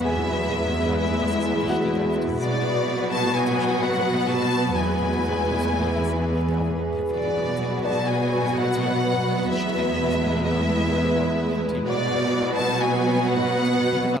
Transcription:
<<
  \new Staff \with { instrumentName = "Violin section" } { \time 5/4 \key b \dorian \tempo 4 = 127 e''2 e''2~ e''8 r8 | d''4. a''8 gis''4 fis''4 a''4 | gis''1 r4 | d''4. a''8 gis''4 fis''2 |
e''2 e''2~ e''8 r8 | d''4. a''8 gis''4 fis''2 | }
  \new Staff \with { instrumentName = "Grand piano" } { \time 5/4 \key b \dorian <gis' gis''>2. r8 <fis' fis''>4.~ | <fis' fis''>4. r2. r8 | r2 r8 e''2~ e''8~ | e''8 r4 d''2. r8 |
r2. b'2~ | b'4 r1 | }
  \new Staff \with { instrumentName = "Violin section" } { \time 5/4 \key b \dorian << { b'1~ b'4 | b'1~ b'4~ | b'1~ b'8 r8 | b'1~ b'4~ |
b'1~ b'4 | b'1~ b'4 | } \\ { e'1~ e'4 | fis'1~ fis'4 | e'1~ e'8 r8 | fis'1~ fis'4 |
e'1~ e'4 | fis'1~ fis'4 | } >> }
  \new Staff \with { instrumentName = "Ambient pad" } { \time 5/4 \key b \dorian << { <b b'>1~ <b b'>4 | <b b'>1~ <b b'>4~ | <b b'>1~ <b b'>4 | <b b'>1~ <b b'>4~ |
<b b'>1~ <b b'>4 | <b b'>1~ <b b'>4 | } \\ { <gis e'>1~ <gis e'>4 | <fis fis'>1~ <fis fis'>4 | <e gis'>1~ <e gis'>4 | <fis fis'>1~ <fis fis'>4 |
<gis e'>1~ <gis e'>4 | <fis fis'>1~ <fis fis'>4 | } >> }
  \new Staff \with { instrumentName = "Viola section" } { \clef bass \time 5/4 \key b \dorian << { b1~ b4 | b1~ b4~ | b1~ b8 r8 | b1~ b4~ |
b1~ b4 | b1~ b4 | } \\ { gis1~ gis4 | fis1~ fis4 | gis1~ gis8 r8 | fis1~ fis4 |
gis1~ gis4 | fis1~ fis4 | } >> }
  \new Staff \with { instrumentName = "Cello section" } { \clef bass \time 5/4 \key b \dorian e,1~ e,4 | b,1~ b,4 | e,1~ e,8 r8 | b,1~ b,4 |
e,1~ e,4 | b,1~ b,4 | }
>>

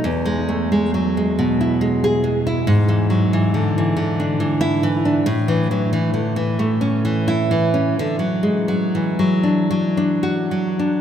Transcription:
\new Staff \with { instrumentName = "Nylon-string guitar" } { \clef bass \time 6/8 \key e \major \tempo 4. = 45 << { r2 r16 gis'8 r16 | \key a \major r2 r16 e'8 r16 | r2 r16 e'8 r16 | r2 r16 fis'8 r16 | } \\ { e,16 gis16 a16 gis16 fis16 gis16 b,16 e'16 gis8 gis16 e'16 | gis,16 e16 fis16 e16 d16 e16 d16 d'16 e8 e16 d'16 | a,16 e16 fis16 e16 d16 e16 a16 cis'16 e8 e16 cis'16 | d16 fis16 gis16 fis16 e16 fis16 d'16 fis16 d'8 fis16 d'16 | } >> }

